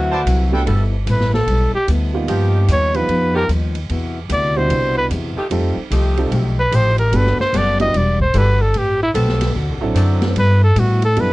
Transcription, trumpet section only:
0.12 0.22 E4 medium
0.12 0.22 C5 medium
0.12 0.21 D5 medium
0.12 0.22 A5 medium
0.52 0.62 E4 medium
0.52 0.62 A4 medium
0.52 0.62 B4 medium
0.52 0.62 G5 medium

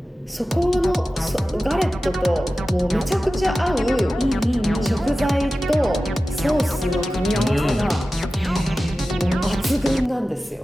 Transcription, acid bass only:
0.51 0.64 F#3 medium
0.62 0.74 F#4 medium
0.73 0.78 E3 medium
0.84 0.91 G3 medium
1.16 1.29 E3 loud
1.27 1.30 A#3 medium
1.38 1.50 G3 medium
1.49 1.61 F#4 medium
1.60 1.65 E3 medium
1.71 1.78 G3 medium
1.82 1.89 F#3 loud
1.92 1.97 G3 medium
2.03 2.08 C#4 loud
2.14 2.22 F#4 medium
2.25 2.37 F#3 medium
2.36 2.48 F#4 medium
2.47 2.52 E3 medium
2.58 2.65 G3 medium
2.90 3.03 E3 loud
3.01 3.04 A#3 medium
3.12 3.24 G3 medium
3.23 3.35 F#4 medium
3.34 3.39 E3 medium
3.45 3.52 G3 medium
3.55 3.63 F#3 loud
3.66 3.71 G3 medium
3.77 3.82 C#4 loud
3.88 3.96 F#4 medium
3.99 4.11 F#3 medium
4.10 4.22 F#4 medium
4.21 4.26 E3 medium
4.32 4.39 G3 medium
4.64 4.76 E3 loud
4.75 4.78 A#3 medium
4.86 4.98 G3 medium
4.97 5.09 F#4 medium
5.08 5.13 E3 medium
5.19 5.26 G3 medium
5.29 5.37 F#3 loud
5.40 5.45 G3 medium
5.51 5.56 C#4 loud
5.62 5.69 F#4 medium
5.73 5.85 F#3 medium
5.84 5.96 F#4 medium
5.95 6.00 E3 medium
6.05 6.13 G3 medium
6.38 6.50 E3 loud
6.49 6.52 A#3 medium
6.60 6.72 G3 medium
6.71 6.76 F#4 medium
6.82 6.87 A#3 medium
6.92 6.95 F#4 medium
7.03 7.08 F#3 medium
7.14 7.19 F#3 loud
7.25 7.37 F#3 loud
7.36 7.41 C#4 loud
7.47 7.59 F#3 medium
7.58 7.70 F#4 medium
7.69 7.73 E3 medium
7.79 7.87 G3 medium
8.12 8.24 E3 loud
8.23 8.26 A#3 medium
8.34 8.46 G3 medium
8.45 8.57 F#4 medium
8.55 8.60 E3 medium
8.66 8.74 G3 medium
8.77 8.85 F#3 loud
8.88 8.93 G3 medium
8.99 9.04 C#4 loud
9.10 9.17 F#4 medium
9.21 9.33 F#3 medium
9.32 9.44 F#4 medium
9.42 9.47 E3 medium
9.53 9.61 G3 medium
9.86 9.98 E3 loud
9.97 10.00 A#3 medium

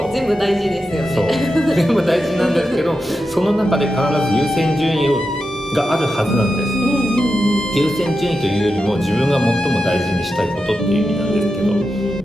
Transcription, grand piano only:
0.00 0.86 D#2 soft
0.00 0.92 B3 soft
0.00 0.45 F#4 soft
0.00 0.72 A4 soft
0.00 0.26 B4 soft
0.45 0.90 F#4 soft
0.90 3.60 E2 soft
1.34 2.06 B3 soft
1.80 2.52 E4 soft
2.24 2.98 B4 soft
2.71 3.46 G4 soft
3.17 3.64 E4 soft
3.65 6.24 B1 soft
4.10 4.79 D4 soft
4.53 5.22 F4 soft
4.96 5.66 D5 soft
5.40 6.10 G4 soft
5.84 6.28 F4 soft
6.27 8.91 C2 soft
6.73 7.44 C4 soft
7.18 7.89 D#4 soft
7.62 8.33 C5 soft
8.05 8.76 G4 soft
8.49 8.94 D#4 soft
8.95 10.75 F2 soft
9.40 10.13 C4 soft
9.85 10.60 F4 soft
10.31 10.79 C5 soft
10.79 11.78 G2 soft
11.29 11.77 F4 soft
11.29 11.77 G4 soft
11.81 12.20 C2 soft

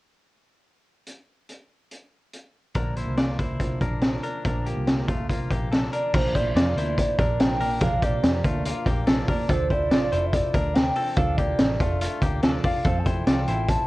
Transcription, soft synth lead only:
5.93 6.16 D5 medium
6.15 6.37 C5 medium
6.35 6.98 D5 medium
6.99 7.42 D5 medium
7.40 7.82 G5 loud
7.83 8.05 F5 loud
8.03 8.66 D5 medium
9.28 9.51 D5 medium
9.50 9.73 C5 medium
9.72 10.26 D5 medium
10.26 10.34 E5 medium
10.33 10.75 D5 medium
10.74 11.16 G5 loud
11.17 11.38 F5 loud
11.37 12.00 D5 medium
12.65 13.00 F5 medium
12.99 13.07 A5 medium
13.06 13.70 G5 loud
13.69 13.87 A5 loud

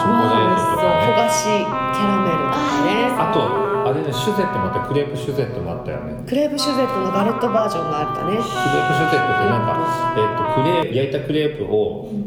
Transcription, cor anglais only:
0.00 0.76 E4 loud
0.77 1.63 D#4 loud
1.63 1.74 D#4 medium
1.72 2.70 C4 medium
2.69 3.15 B3 medium
3.16 3.49 A3 medium
3.48 3.58 B3 medium
3.56 3.67 A3 soft
3.65 3.76 G3 medium
3.75 3.84 A3 medium
4.12 5.07 B3 medium
6.59 7.22 C4 medium
7.21 7.32 D#4 medium
7.30 7.41 C4 medium
7.40 7.49 B3 medium
7.48 7.60 C4 medium
7.59 8.48 G4 medium
8.49 8.57 G4 medium
8.55 9.53 F#4 medium
9.52 10.47 E4 medium
10.45 10.82 D#4 medium

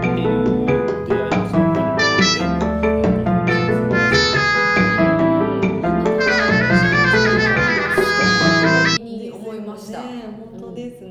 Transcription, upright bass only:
0.00 0.62 B1 loud
0.67 1.28 E2 medium
1.32 2.33 A1 medium
2.40 3.01 D2 medium
3.04 4.06 B1 medium
4.11 4.72 E2 medium
4.76 5.78 A1 loud
5.84 6.44 D2 medium
6.49 7.50 B1 medium
7.56 8.16 E2 medium
8.20 8.97 A1 medium

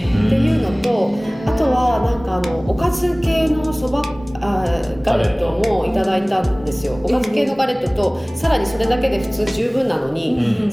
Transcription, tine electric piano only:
0.04 1.36 E3 medium
0.04 1.36 A#3 medium
0.04 1.37 C4 medium
0.04 1.37 D4 medium
0.04 1.37 G4 medium
2.44 3.12 E3 medium
2.44 3.12 A#3 medium
2.44 3.12 C4 medium
2.44 3.12 D4 medium
2.44 3.12 E4 medium
3.24 4.56 F3 medium
3.24 4.57 A#3 medium
3.24 4.57 C4 medium
3.24 4.57 D4 medium
3.24 4.57 A4 medium
5.88 6.03 F5 medium
6.05 6.26 D5 medium
6.28 6.65 A#4 medium
6.44 7.76 G3 medium
6.44 7.76 A3 medium
6.44 7.77 C4 medium
6.44 7.77 E4 medium
6.44 7.77 A4 medium
8.44 8.81 A5 medium
8.84 9.51 G3 medium
8.84 9.52 A3 medium
8.84 8.92 A#3 medium
8.84 9.52 E4 medium
8.84 9.52 A4 medium
8.84 9.21 G5 medium
8.91 9.55 C4 medium
9.24 9.60 E5 medium

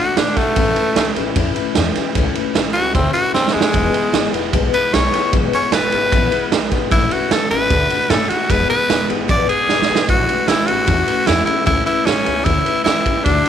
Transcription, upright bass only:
0.18 0.33 A2 medium
0.37 0.53 B2 loud
0.57 0.72 A1 medium
0.77 muted upright bass stroke medium
0.96 1.12 C#2 loud
1.17 1.32 A1 loud
1.36 1.52 E2 loud
1.56 muted upright bass stroke medium
1.77 1.92 E2 loud
1.97 muted upright bass stroke medium
2.15 2.31 C#2 medium
2.36 muted upright bass stroke medium
2.56 2.72 A1 medium
2.77 2.92 C#2 medium
2.95 3.11 D2 loud
3.15 muted upright bass stroke medium
3.35 3.50 E2 medium
3.55 3.71 F#2 loud
3.74 3.90 E1 medium
3.94 muted upright bass stroke medium
4.14 4.30 G#1 medium
4.33 4.49 E1 medium
4.53 4.69 B1 medium
4.94 5.10 B1 medium
5.14 muted upright bass stroke medium
5.33 5.49 G#1 loud
5.53 muted upright bass stroke medium
5.73 5.89 E1 loud
5.93 6.09 G#1 medium
6.13 6.28 A1 medium
6.52 6.68 B1 medium
6.72 6.88 G#1 loud
6.92 7.08 A1 loud
7.11 muted upright bass stroke medium
7.31 7.47 C#2 medium
7.51 7.67 A1 medium
7.71 7.87 D2 loud
7.91 muted upright bass stroke medium
8.10 8.26 A2 medium
8.30 muted upright bass stroke medium
8.50 8.66 E1 medium
8.70 muted upright bass stroke medium
8.90 9.06 E1 loud
9.10 9.26 G#1 medium
9.29 9.45 A1 medium
9.50 muted upright bass stroke medium
9.70 9.86 B1 loud
9.89 10.05 D2 loud
10.09 10.25 A1 medium
10.29 muted upright bass stroke medium
10.50 10.65 C#2 loud
10.69 10.85 A1 medium
10.88 11.04 E2 medium
11.09 muted upright bass stroke medium
11.29 11.44 E2 medium
11.48 muted upright bass stroke medium
11.67 11.83 C#2 medium
11.87 muted upright bass stroke medium
12.07 12.22 A1 loud
12.27 12.42 C#2 medium
12.46 12.62 D2 loud
12.86 13.02 E2 medium
13.06 13.22 F#2 medium
13.26 13.42 D2 medium

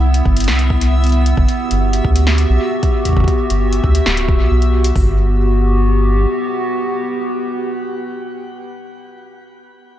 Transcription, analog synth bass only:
0.00 0.22 C2 medium
0.26 0.49 G1 medium
0.48 1.34 C2 medium
1.37 1.46 G1 loud
1.71 2.01 G1 medium
2.05 2.46 D2 loud
2.49 2.58 B1 medium
3.17 3.26 G1 medium
3.50 3.80 G1 medium
3.84 4.02 D2 medium
4.06 4.41 D1 medium
4.40 4.49 B1 medium
4.51 4.92 B1 medium
4.96 6.26 G1 medium

